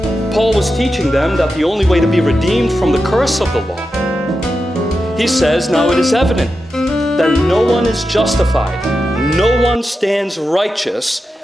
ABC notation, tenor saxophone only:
X:1
M:4/4
L:1/8
Q:"Swing" 1/4=123
K:Amix
V:1 name="Tenor saxophone"
A,2 B,2 C2 z E- | E2 F2 G2 z2 | z2 B, ^G, A, =C B, D | =C z2 C D E F z |
z8 |]